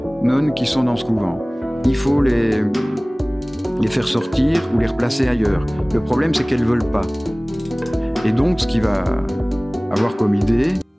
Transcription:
Already playing: harmonium F#4
0.04 808-style bass E1, grand piano E3, harmonium E3 G3 B3, felt piano C#4 C#5
0.26 grand piano G3, felt piano B3 B4, synth pluck D5
0.49 grand piano B3, felt piano C#4 C#5, synth pluck E5
0.71 808-style bass E1, grand piano E4
0.93 grand piano F#4
1.17 808-style bass E1, felt piano D4 D5, grand piano E4
1.39 grand piano B3, synth pluck C#5
1.62 808-style bass E1, felt piano E4 E5, synth pluck B4
1.84 808-style bass G1, grand piano G3, kick, closed hi-hat
2.07 808-style bass G2, grand piano B3, closed hi-hat
2.18 808-style bass G1, kick
2.29 grand piano D4, closed hi-hat
2.52 808-style bass G2, grand piano F#4, closed hi-hat
2.74 grand piano G4, snare, clap, closed hi-hat
2.97 grand piano F#4, closed hi-hat
3.19 808-style bass G1, grand piano D4, kick, closed hi-hat
3.42 closed hi-hat
3.48 closed hi-hat
3.53 808-style bass G2, closed hi-hat
3.59 closed hi-hat
3.65 808-style bass F#1, grand piano F#3, closed hi-hat
3.87 grand piano A3, closed hi-hat
3.95 closed hi-hat
4.02 closed hi-hat
4.10 grand piano C#4, closed hi-hat
4.17 cross-stick, closed hi-hat
4.25 closed hi-hat
4.32 808-style bass F#2, grand piano E4, kick, closed hi-hat
4.54 grand piano F#4, snare, clap, closed hi-hat
4.78 808-style bass F#1, grand piano E4, kick
5.00 808-style bass C#3, grand piano C#4, closed hi-hat
5.23 808-style bass F#1, kick, closed hi-hat
5.45 808-style bass D2, grand piano D3, kick, closed hi-hat
5.68 grand piano F#3, closed hi-hat
5.79 808-style bass D2, kick
5.90 grand piano A3, closed hi-hat
6.13 grand piano D4, closed hi-hat
6.35 grand piano F#4, snare, clap, closed hi-hat
6.58 808-style bass E2, grand piano D4, closed hi-hat
6.80 808-style bass D2, grand piano A3, kick, closed hi-hat
7.03 closed hi-hat
7.09 closed hi-hat
7.14 closed hi-hat
7.20 closed hi-hat
7.26 808-style bass E1, grand piano E3, closed hi-hat
7.48 grand piano G3, closed hi-hat
7.54 closed hi-hat
7.59 closed hi-hat
7.65 closed hi-hat
7.71 grand piano B3, closed hi-hat
7.78 cross-stick, closed hi-hat
7.86 closed hi-hat
7.93 808-style bass E1, grand piano E4, kick, closed hi-hat
8.15 grand piano F#4, snare, clap, closed hi-hat
8.38 808-style bass E1, grand piano E4, kick
8.61 808-style bass E1, grand piano B3, kick, closed hi-hat
8.84 808-style bass E1, kick, closed hi-hat, open hi-hat
8.95 closed hi-hat
9.06 808-style bass G1, grand piano G3, kick, closed hi-hat
9.29 808-style bass G2, grand piano B3, closed hi-hat
9.40 808-style bass G1, kick
9.51 grand piano D4, closed hi-hat
9.74 808-style bass G2, grand piano F#4, closed hi-hat
9.96 grand piano G4, snare, clap, closed hi-hat
10.19 grand piano F#4, closed hi-hat
10.41 808-style bass G1, grand piano D4, kick, closed hi-hat
10.64 closed hi-hat
10.70 closed hi-hat
10.75 808-style bass G2, closed hi-hat

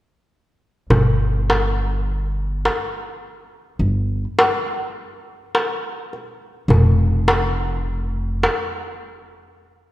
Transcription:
0.90 upright bass G1, darbuka dum
1.50 darbuka tek
2.65 darbuka tek
3.79 upright bass G1
4.39 darbuka tek
5.55 darbuka tek
6.13 darbuka ka
6.68 upright bass F1, darbuka dum
7.28 darbuka tek
8.43 darbuka tek

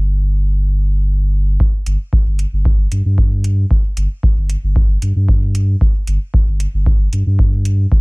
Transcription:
Already playing: sub bass G1
1.60 kick
1.86 sub bass G1, closed hi-hat
2.13 kick
2.26 sub bass G1
2.39 closed hi-hat
2.53 sub bass G1
2.65 kick
2.92 sub bass G2, closed hi-hat
3.05 sub bass G2
3.18 kick
3.44 closed hi-hat
3.71 kick
3.97 sub bass G1, closed hi-hat
4.23 kick
4.37 sub bass G1
4.50 closed hi-hat
4.63 sub bass G1
4.76 kick
5.02 sub bass G2, closed hi-hat
5.16 sub bass G2
5.29 kick
5.55 closed hi-hat
5.81 kick
6.07 sub bass G1, closed hi-hat
6.34 kick
6.47 sub bass G1
6.60 closed hi-hat
6.74 sub bass G1
6.86 kick
7.13 sub bass G2, closed hi-hat
7.26 sub bass G2
7.39 kick
7.65 closed hi-hat
7.92 kick

